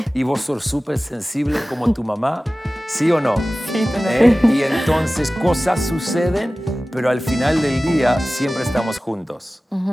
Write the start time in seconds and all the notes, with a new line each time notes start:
0.06 kick, closed hi-hat
0.26 closed hi-hat
0.36 snare, clap, closed hi-hat
0.55 closed hi-hat
0.66 kick, closed hi-hat
0.85 closed hi-hat
0.96 kick, closed hi-hat
1.15 closed hi-hat
1.26 closed hi-hat
1.45 kick, closed hi-hat
1.55 snare, clap, closed hi-hat
1.75 closed hi-hat
1.86 kick, closed hi-hat
2.05 closed hi-hat
2.16 closed hi-hat
2.36 closed hi-hat
2.46 A4, kick, snare, closed hi-hat
2.65 kick, snare, closed hi-hat
2.76 snare, closed hi-hat
2.95 snare, closed hi-hat
3.06 snare, closed hi-hat
3.25 snare, closed hi-hat
3.36 A1 E3 A3 B3 C4 G4 B4, kick, closed hi-hat, crash, tambourine
3.55 closed hi-hat
3.66 E3 A3 B3 C4 G4 D5, muted clean electric guitar stroke, closed hi-hat, tambourine
3.85 C2 C4, kick, closed hi-hat
3.95 A3 E5, snare, clap, closed hi-hat, tambourine
4.15 A1, closed hi-hat
4.22 C#5, closed hi-hat, tambourine
4.26 A1 D5, muted clean electric guitar stroke, kick
4.46 C4, closed hi-hat
4.56 muted clean electric guitar stroke, closed hi-hat, tambourine
4.76 E2 C4, closed hi-hat
4.87 E2 A3 C5, kick, closed hi-hat
5.06 closed hi-hat
5.16 A1 B4, muted clean electric guitar stroke, snare, clap, closed hi-hat, tambourine
5.36 A3, closed hi-hat
5.47 G1 C4 A4, kick, closed hi-hat, tambourine
5.66 closed hi-hat
5.76 A1 E3 A3 B3 C4 G4, kick, closed hi-hat, tambourine
5.96 closed hi-hat
6.07 E3 G3 A3 B3 C4 G4, closed hi-hat, tambourine
6.26 C2, muted clean electric guitar stroke, kick, closed hi-hat
6.36 snare, clap, closed hi-hat, tambourine
6.56 C2, closed hi-hat
6.67 C2 G3, kick, closed hi-hat, tambourine
6.87 closed hi-hat
6.97 muted clean electric guitar stroke, closed hi-hat, tambourine
7.16 E2, closed hi-hat
7.27 E2 A3 E5, kick, closed hi-hat
7.46 C4, kick, closed hi-hat
7.57 A1, muted clean electric guitar stroke, snare, clap, closed hi-hat, tambourine
7.76 kick, closed hi-hat
7.87 C2 E3 G3 B3 C4 D4 G4, closed hi-hat, tambourine
8.06 C4, closed hi-hat
8.16 C4 C5, kick, closed hi-hat, tambourine
8.36 closed hi-hat
8.47 E3 G3 B3 C4 G4 D5, muted clean electric guitar stroke, closed hi-hat, tambourine
8.66 B1 D4, kick, closed hi-hat
8.76 A3 B4, snare, clap, closed hi-hat, tambourine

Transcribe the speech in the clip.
y vos sos súper sensible como tu mamá, ¿sí o no? Sí, tenés. ¿Eh? Y entonces cosas suceden, pero al final del día siempre estamos juntos.